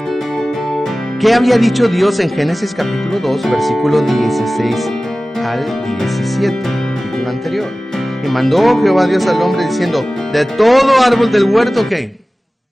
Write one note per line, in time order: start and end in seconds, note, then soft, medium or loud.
0.06 0.20 D4 soft
0.06 0.20 F#4 medium
0.06 0.21 A4 medium
0.21 0.37 D3 medium
0.21 0.37 D4 medium
0.21 0.37 F#4 medium
0.21 0.36 A4 medium
0.37 0.53 D4 soft
0.37 0.54 F#4 soft
0.37 0.53 A4 medium
0.53 0.85 D3 medium
0.53 0.86 D4 medium
0.53 0.86 F#4 medium
0.53 0.86 A4 medium
0.85 1.34 C3 medium
0.85 1.34 E3 medium
0.85 1.34 G3 medium
0.85 1.34 C4 loud
0.85 1.33 G4 medium
1.34 1.49 G3 soft
1.34 1.50 C4 medium
1.34 1.50 G4 medium
1.50 1.82 C3 medium
1.50 1.81 E3 medium
1.50 1.82 G3 medium
1.50 1.82 C4 medium
1.50 1.83 G4 medium
1.83 1.98 E3 medium
1.83 1.99 G3 medium
1.83 1.98 C4 medium
1.83 1.97 G4 medium
1.98 2.32 G3 soft
1.98 2.31 C4 medium
1.98 2.30 G4 medium
2.31 2.47 G3 medium
2.31 2.47 C4 medium
2.31 2.47 G4 medium
2.48 2.78 E3 medium
2.48 2.79 G3 medium
2.48 2.79 C4 medium
2.48 2.79 G4 medium
2.79 3.11 C3 medium
2.79 3.09 E3 medium
2.79 3.11 G3 medium
2.79 3.11 C4 medium
2.79 3.12 G4 medium
3.10 3.27 E3 medium
3.10 3.27 G3 medium
3.10 3.27 C4 medium
3.10 3.26 G4 medium
3.27 3.43 G3 soft
3.27 3.43 C4 medium
3.27 3.43 G4 medium
3.43 3.91 D3 loud
3.43 3.91 A3 loud
3.43 3.91 D4 medium
3.43 3.89 F#4 loud
3.91 4.06 A3 medium
3.91 4.07 D4 medium
3.91 4.07 F#4 medium
4.07 4.37 D3 medium
4.07 4.38 A3 medium
4.07 4.38 D4 medium
4.07 4.39 F#4 loud
4.38 4.55 D3 medium
4.38 4.55 A3 medium
4.38 4.54 D4 medium
4.38 4.53 F#4 medium
4.54 4.71 A3 medium
4.54 4.71 D4 medium
4.54 4.71 F#4 medium
4.71 4.87 D#3 medium
4.71 4.87 A#3 medium
4.71 4.87 D#4 medium
4.71 4.85 G4 loud
4.87 5.02 A#3 soft
4.87 5.03 D#4 medium
4.87 5.03 G4 medium
5.03 5.33 D#3 medium
5.03 5.34 A#3 medium
5.03 5.35 D#4 medium
5.03 5.35 G4 medium
5.35 5.65 D#3 medium
5.35 5.66 A#3 medium
5.35 5.67 D#4 medium
5.35 5.68 G4 medium
5.66 5.83 D#3 medium
5.66 5.84 A#3 medium
5.66 5.83 D#4 medium
5.66 5.82 G4 medium
5.83 6.00 A#3 medium
5.83 6.00 D#4 soft
5.83 5.99 G4 medium
5.99 6.48 C3 medium
5.99 6.48 E3 loud
5.99 6.48 G3 medium
5.99 6.47 C4 medium
5.99 6.47 G4 loud
6.48 6.63 G3 medium
6.48 6.63 C4 medium
6.48 6.64 G4 medium
6.64 6.96 C3 medium
6.64 6.95 E3 medium
6.64 6.95 G3 medium
6.64 6.96 C4 loud
6.64 6.97 G4 medium
6.96 7.12 E3 medium
6.96 7.12 G3 medium
6.96 7.12 C4 medium
6.96 7.11 G4 medium
7.13 7.45 G3 soft
7.13 7.44 C4 medium
7.13 7.43 G4 medium
7.44 7.60 G3 medium
7.44 7.60 C4 medium
7.44 7.60 G4 medium
7.60 7.91 E3 medium
7.60 7.92 G3 medium
7.60 7.92 C4 medium
7.60 7.92 G4 medium
7.92 8.24 C3 medium
7.92 8.23 E3 medium
7.92 8.24 G3 medium
7.92 8.25 C4 medium
7.92 8.25 G4 medium
8.24 8.40 E3 medium
8.24 8.40 G3 medium
8.24 8.40 C4 medium
8.24 8.39 G4 medium
8.40 8.57 G3 soft
8.40 8.57 C4 medium
8.40 8.56 G4 medium
8.57 9.05 D3 medium
8.57 9.05 A3 medium
8.57 9.04 D4 medium
8.57 9.02 F#4 loud
9.04 9.19 A3 soft
9.04 9.20 D4 medium
9.04 9.20 F#4 medium
9.20 9.51 D3 medium
9.20 9.52 A3 medium
9.20 9.52 D4 medium
9.20 9.53 F#4 loud
9.52 9.68 D3 medium
9.52 9.69 A3 medium
9.52 9.68 D4 medium
9.52 9.67 F#4 medium
9.68 9.85 A3 medium
9.68 9.85 D4 medium
9.68 9.84 F#4 medium
9.84 10.00 D#3 medium
9.84 10.01 A#3 medium
9.84 10.00 D#4 medium
9.84 9.99 G4 medium
10.00 10.16 A#3 soft
10.00 10.16 D#4 medium
10.00 10.17 G4 medium
10.16 10.47 D#3 medium
10.16 10.48 A#3 medium
10.16 10.48 D#4 medium
10.16 10.49 G4 medium
10.48 10.79 D#3 medium
10.48 10.80 A#3 medium
10.48 10.81 D#4 medium
10.48 10.81 G4 medium
10.80 10.97 D#3 medium
10.80 10.97 A#3 medium
10.80 10.96 D#4 medium
10.80 10.95 G4 medium
10.96 11.12 A#3 soft
10.96 11.13 D#4 medium
10.96 11.12 G4 medium
11.12 11.61 C3 medium
11.12 11.61 E3 medium
11.12 11.61 G3 medium
11.12 11.60 C4 medium
11.12 11.59 G4 medium
11.60 11.76 G3 medium
11.60 11.76 C4 medium
11.60 11.76 G4 medium
11.76 11.91 C3 medium
11.76 11.91 E3 medium
11.76 11.91 G3 medium
11.76 11.91 C4 medium
11.76 11.91 G4 medium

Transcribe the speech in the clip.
¿Qué había dicho Dios en Génesis capítulo 2, versículo 16 al 17, un capítulo anterior. Y mandó Jehová Dios al hombre diciendo, de todo árbol del huerto que